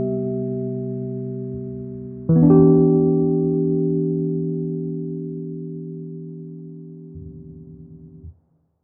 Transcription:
tine electric piano
Already playing: C3 G3 B3 G4 E5
2.29 E3
2.36 B3
2.43 D4
2.50 G4

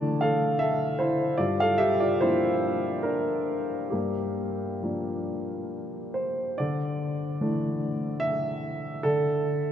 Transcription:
upright piano
Already playing: D3 E3 A3 D4 D5 A5
0.21 A4 F5
0.59 A4 E5
0.99 E4 C5
1.38 G2 F4 D5
1.60 A4 F5
1.78 G4 E5
2.00 F4 D5
2.21 F3 A#3 D4 E4 C5
3.03 D4 A#4
3.90 G2 A#3 G4
4.83 F3 A#3 D4
6.14 C5
6.58 D3 D5
7.41 E3 A3 D4
8.20 E5
9.03 D3 A4

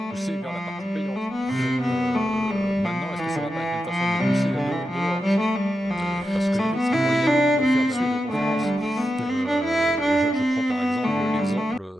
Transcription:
cello
Already playing: A3
0.10 G3
0.45 F3
0.79 G3
1.16 A3
1.32 B3
1.49 C3 C4
1.81 B3
2.15 A3
2.51 G3
2.84 F3
3.19 E3
3.35 D3
3.51 E3
3.87 F3
4.20 C3 G3
4.56 D3
4.72 E3
4.89 F3
5.23 G3
5.40 A3
5.55 G3
5.90 F3
6.25 G3
6.59 A3
6.76 B3
6.92 C3 E4
7.26 D4
7.61 C4
7.94 B3
8.30 D3 A3
8.63 G3
8.81 A3
8.97 B3
9.30 C4
9.48 D4
9.64 E4
10.01 D4
10.35 C4
10.70 B3
11.04 D3 A3
11.39 G3
11.57 A3
11.73 B3

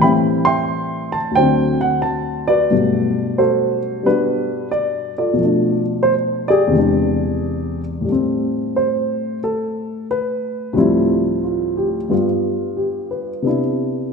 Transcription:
grand piano
0.00 A2 E3 G3 E5 G5 B5
0.04 C4
0.45 E5 G5 C6
1.12 A5
1.31 D2 D3
1.35 F#3 C5 G5
1.42 C4
1.81 F#5
2.02 A5
2.48 F#4 B4 D5
2.71 G2 B2 F#3 A3
3.38 F#4 A4 C5
4.03 G3 B3 D4 F#4 B4
4.71 D5
5.18 F4 A4 D5
5.33 B2 F3
5.41 A3 D4
6.03 C5
6.48 G4 G#4 D5
6.67 E2 C3
6.73 E3 G#3
6.78 D4
8.01 A2 G3
8.09 A3 C4
8.76 C5
9.44 A4
10.11 B4
10.73 D2 A2 F3 G3
10.77 C4 E4
11.44 F4
11.77 G4
12.10 G2 G3 B3 F4
12.77 G4
13.11 B4
13.42 C3 B3 D4
13.47 E4

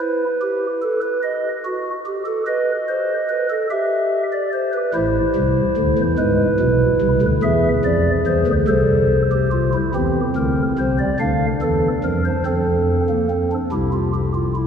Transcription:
pipe organ
0.00 E4 B4
0.41 G4
0.82 A4
1.02 B4
1.23 D#5
1.65 F#4
2.06 G4
2.26 A4
2.47 B4 D#5
2.89 C5
3.29 B4
3.50 A4
3.71 G4 E5
4.32 D5
4.53 C5
4.73 B4
4.94 A1 A2 E4 C5
5.36 C2 C3
5.77 D2 D3
5.98 E2 E3
6.19 G#2 G#3 B4
6.60 B1 B2
7.02 C2 C3
7.22 D2 D3
7.43 E2 E3 G#4 E5
7.85 F2 F3 D5
8.26 E2 E3 C5
8.47 D2 D3
8.68 C2 C3 A4 C5
9.32 G4
9.52 F4
9.74 E4
9.95 E2 E3 C4 G4
10.36 D2 D3 A#4
10.79 C2 C3 C5
10.99 D5
11.20 D2 D3 D4 F5
11.62 E2 E3 A4
12.04 F2 F3 A#4
12.25 C5
12.46 F2 F3 C4 A4
13.09 A#3
13.30 C4
13.52 D4
13.72 C2 C3 E4 G4
13.93 F4
14.14 G4
14.35 F4
14.56 E4

